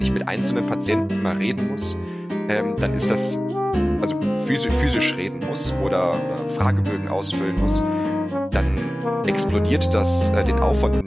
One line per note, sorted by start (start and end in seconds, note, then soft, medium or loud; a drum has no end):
0.00 0.12 C2 loud
0.00 0.83 C3 medium
0.00 0.20 G3 medium
0.00 0.20 A#3 medium
0.00 0.21 E4 medium
0.14 shaker soft
0.36 1.05 G3 medium
0.36 1.05 A#3 medium
0.36 1.05 E4 medium
0.36 shaker medium
0.42 0.85 D4 medium
0.62 shaker medium
0.85 1.79 G2 medium
0.85 1.08 G2 medium
0.85 shaker medium
0.90 1.03 E4 medium
1.09 1.53 G3 medium
1.09 1.54 A#3 medium
1.09 1.54 E4 medium
1.09 shaker soft
1.57 2.25 G#3 medium
1.57 2.26 D#4 medium
1.57 2.26 G4 medium
1.57 shaker medium
1.81 2.04 F2 loud
1.81 2.75 F3 medium
1.81 shaker medium
2.06 shaker soft
2.29 2.97 G#3 soft
2.29 2.98 D#4 medium
2.29 2.98 G4 medium
2.29 shaker medium
2.54 2.83 A#3 medium
2.54 shaker medium
2.77 3.00 C2 medium
2.77 3.71 C3 medium
2.77 shaker medium
2.81 3.06 G#3 medium
3.01 3.69 G#3 medium
3.01 3.31 C4 medium
3.01 3.69 D#4 medium
3.01 3.70 G4 medium
3.01 shaker soft
3.30 3.54 D#4 medium
3.49 3.79 G4 loud
3.49 shaker medium
3.73 3.95 D2 loud
3.73 4.67 D3 medium
3.73 4.04 G#3 medium
3.73 4.04 C4 medium
3.73 4.05 F4 medium
3.73 3.98 F4 medium
3.73 shaker medium
3.98 4.26 D#4 medium
3.98 shaker soft
4.21 4.53 G#3 medium
4.21 4.54 C4 medium
4.21 4.49 C4 medium
4.21 4.54 F4 medium
4.46 4.74 A#3 medium
4.46 shaker medium
4.68 4.91 C#2 medium
4.68 5.62 C#3 medium
4.68 4.83 B3 medium
4.68 4.94 B3 medium
4.68 4.83 F4 medium
4.68 4.83 A#4 medium
4.68 shaker medium
4.93 5.37 B3 medium
4.93 5.09 D#4 medium
4.93 5.37 F4 medium
4.93 5.37 A#4 medium
4.93 shaker soft
5.17 shaker medium
5.41 6.09 D#3 medium
5.41 6.09 A#3 medium
5.41 6.09 D4 medium
5.41 shaker medium
5.65 5.87 C2 loud
5.65 6.58 C3 medium
5.65 shaker medium
5.69 6.41 C4 medium
5.89 shaker soft
6.12 6.81 D#3 medium
6.12 6.81 A#3 medium
6.12 6.81 D4 medium
6.12 shaker medium
6.37 6.62 A#3 medium
6.37 shaker medium
6.60 6.83 G2 medium
6.60 7.54 G2 medium
6.60 shaker medium
6.85 7.29 D#3 medium
6.85 7.29 A#3 medium
6.85 7.29 D4 medium
6.85 shaker soft
7.32 8.00 F3 medium
7.32 8.01 A#3 medium
7.32 8.01 C#4 medium
7.32 shaker medium
7.57 7.79 G1 loud
7.57 8.50 G2 medium
7.57 shaker medium
7.61 8.26 D#4 loud
7.81 shaker soft
8.04 8.36 F3 soft
8.04 8.37 A#3 medium
8.04 8.37 C#4 medium
8.28 8.45 C#4 medium
8.28 shaker medium
8.52 8.75 C2 medium
8.52 9.46 C3 medium
8.52 8.66 E3 medium
8.52 8.66 A#3 medium
8.52 8.67 C#4 medium
8.52 shaker medium
8.76 9.20 E3 medium
8.76 9.21 A#3 medium
8.76 9.21 C#4 medium
8.76 shaker soft
9.00 9.28 A#3 loud
9.00 shaker medium
9.24 9.92 D#3 medium
9.24 9.49 G3 medium
9.24 9.92 G#3 medium
9.24 9.92 C4 medium
9.24 shaker medium
9.48 10.42 F2 medium
9.48 10.40 F2 loud
9.48 9.76 G#3 medium
9.74 10.49 C4 medium
10.20 10.88 D#3 medium
10.20 10.88 G#3 medium
10.20 10.89 C4 medium
10.44 11.01 C2 medium
10.44 11.01 C3 medium
10.44 10.73 A#3 loud
10.71 11.01 G#3 medium
10.93 11.01 D#3 medium
10.93 11.01 G#3 soft
10.93 11.01 C4 medium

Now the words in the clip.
ich mit einzelnen Patienten immer reden muss, ähm, dann ist das, also physisch, physisch reden muss oder, oder Fragebögen ausfüllen muss, dann explodiert das äh, den Aufwand und